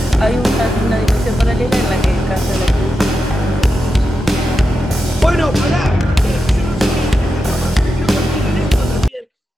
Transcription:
0.13 E1, kick
0.44 E1, snare, open hi-hat
0.75 G1
1.08 E1, kick, open hi-hat
1.40 kick
1.72 E1, snare, open hi-hat
2.04 E1, kick
2.36 E1, open hi-hat
2.53 snare
2.67 E1, kick
2.98 E1, snare, open hi-hat
3.30 G1
3.63 E1, kick, open hi-hat
3.95 kick
4.25 E1, snare, open hi-hat
4.59 E1, kick
4.89 E1, open hi-hat
5.22 E1, kick
5.53 E1, snare
5.70 high tom
5.84 G1, mid tom
6.01 floor tom
6.17 E1, kick, open hi-hat
6.49 kick
6.80 E1, snare, open hi-hat
7.12 E1, kick
7.44 E1, open hi-hat
7.77 E1, kick
8.08 E1, snare, open hi-hat
8.39 G1
8.71 E1, kick, open hi-hat
9.03 kick

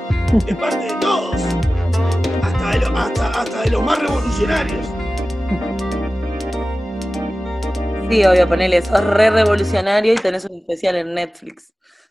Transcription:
Already playing: G3 C4 F4 G4 A#4 C5 F5 A#5
0.10 F2 F4, kick
0.28 C4 D#4 G4 A#4, kick, closed hi-hat
0.40 closed hi-hat
0.59 F4
0.71 C4 D#4 F4 G4 A#4, shaker
0.89 D#4, closed hi-hat
1.02 C4 D#4 G4 A#4, snare, closed hi-hat
1.32 A#1 C4 D#4 G4 A#4, cross-stick
1.51 closed hi-hat
1.63 F2 C4 D#4 G4 A#4, kick, closed hi-hat
1.93 A#3, cross-stick, shaker
2.12 closed hi-hat
2.24 F2 C4 D#4 G4 A#4, snare, closed hi-hat
2.42 F2
2.54 A#1 C4, kick
2.72 C4 D#4 G4 A#4, kick, closed hi-hat
2.84 C4 D#4 G4 A#4, closed hi-hat
3.16 A#3, kick, snare, shaker
3.33 A#3, closed hi-hat
3.46 snare, closed hi-hat
3.65 kick, snare
3.78 C4 D#4 G4 C5
3.95 closed hi-hat
4.07 C2 A#3 C4 D4 D#4 G4 A#4 D5, closed hi-hat, crash, impact
4.56 closed hi-hat
4.69 A#3 D4 D#4 G4, closed hi-hat
4.99 F4
5.18 A#3 D4 D#4 G4, closed hi-hat
5.30 closed hi-hat
5.48 F4
5.61 A#3 D4 D#4 F4 G4
5.79 G4, closed hi-hat
5.92 A#3 D4 D#4 G4, closed hi-hat
6.22 A#3 D4 D#4 G4
6.41 closed hi-hat
6.53 A#3 D4 D#4 G4 A#4, closed hi-hat
7.02 closed hi-hat
7.14 A#3 D4 D#4 G4, closed hi-hat
7.45 A#4
7.63 A#3 D4 D#4 G4 A#4, closed hi-hat
7.75 A#3 D4 D#4 G4, closed hi-hat
8.24 A#3 D4 D#4 G4, closed hi-hat
8.36 closed hi-hat
8.55 A#3 D4 D#4 G4
8.85 closed hi-hat
8.97 F2 A#3 C4 D#4 G4 F5, closed hi-hat
9.46 closed hi-hat
9.58 A#3 C4 D#4 G4, closed hi-hat

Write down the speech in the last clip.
de parte de todos. Hasta de, lo- hasta, hasta de los más revolucionarios. Sí, obvio, ponele, sos re revolucionario y tenés un especial en Netflix.